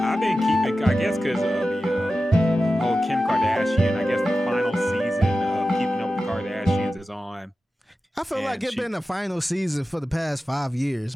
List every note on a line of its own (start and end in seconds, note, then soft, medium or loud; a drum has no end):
0.00 0.35 A3 medium
0.00 0.37 C4 medium
0.00 0.38 E4 medium
0.00 0.39 G4 medium
0.00 0.18 G5 medium
0.17 0.38 A5 medium
0.36 0.85 A3 soft
0.36 0.86 C4 medium
0.36 0.86 E4 medium
0.36 0.86 G4 medium
0.36 0.67 A5 loud
0.36 bodhran medium
0.53 bodhran soft
0.66 0.90 A4 medium
0.85 1.33 G3 medium
0.85 1.34 B3 medium
0.85 1.35 D4 medium
0.85 1.35 G4 medium
0.85 1.14 D5 medium
0.85 bodhran medium
1.34 1.61 G3 medium
1.34 1.62 B3 medium
1.34 1.62 D4 medium
1.34 1.60 G4 medium
1.34 1.64 D5 medium
1.34 bodhran medium
1.61 1.83 B3 soft
1.61 1.84 D4 soft
1.61 1.83 G4 soft
1.61 1.83 B4 medium
1.83 2.10 G3 soft
1.83 2.10 B3 medium
1.83 2.11 D4 medium
1.83 2.09 G4 medium
1.83 2.11 B4 medium
1.83 bodhran medium
1.98 bodhran soft
2.10 2.33 D4 soft
2.10 2.32 G4 medium
2.10 2.33 D5 medium
2.14 2.33 B3 soft
2.32 2.80 G2 medium
2.32 2.81 E3 medium
2.32 2.79 A3 medium
2.32 2.80 C4 medium
2.32 2.81 E4 medium
2.32 2.83 G4 medium
2.32 2.58 E5 medium
2.32 bodhran medium
2.58 2.81 E5 medium
2.80 3.27 A3 medium
2.80 3.28 C4 medium
2.80 3.30 E4 medium
2.80 3.31 G4 medium
2.80 3.07 F#5 medium
2.80 bodhran medium
3.08 3.30 G5 medium
3.28 3.55 A3 soft
3.28 3.56 C4 medium
3.28 3.55 E4 medium
3.28 3.54 G4 medium
3.28 3.58 A5 loud
3.28 bodhran medium
3.43 bodhran soft
3.55 3.76 A3 soft
3.55 3.78 C4 soft
3.55 3.78 E4 soft
3.55 3.77 G4 medium
3.55 3.79 C5 medium
3.77 4.25 G3 medium
3.77 4.26 B3 medium
3.77 4.27 D4 medium
3.77 4.28 G4 medium
3.77 3.98 D5 loud
3.77 bodhran medium
3.98 4.06 D5 medium
4.04 4.27 C5 medium
4.25 4.52 G3 medium
4.25 4.53 B3 medium
4.25 4.51 D4 medium
4.25 4.49 G4 medium
4.25 4.54 D5 medium
4.25 bodhran medium
4.51 4.72 B3 soft
4.51 4.73 D4 soft
4.51 4.73 G4 soft
4.51 4.73 B4 medium
4.72 5.21 G3 soft
4.72 5.22 B3 medium
4.72 5.23 D4 medium
4.72 5.23 G4 medium
4.72 5.02 B4 loud
4.72 bodhran medium
4.87 bodhran soft
5.00 5.23 D5 medium
5.21 5.69 G3 medium
5.21 5.70 B3 medium
5.21 5.71 D4 medium
5.21 5.72 G4 medium
5.21 6.18 G5 loud
5.21 bodhran medium
5.69 6.17 G3 medium
5.69 6.18 B3 medium
5.69 6.20 D4 medium
5.69 6.21 G4 medium
5.69 bodhran medium
6.18 6.65 G3 medium
6.18 6.66 B3 medium
6.18 6.67 D4 medium
6.18 6.68 G4 medium
6.18 bodhran medium
6.32 bodhran soft
6.65 6.87 G3 medium
6.65 6.88 B3 medium
6.65 6.88 D4 medium
6.65 6.88 G4 medium
6.65 6.91 G5 medium
6.65 bodhran medium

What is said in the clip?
I've been keeping, I guess, because uh, the uh, whole Kim Kardashian. I guess the final season of Keeping Up with the Kardashians is on. I feel And like it's she- been the final season for the past five years,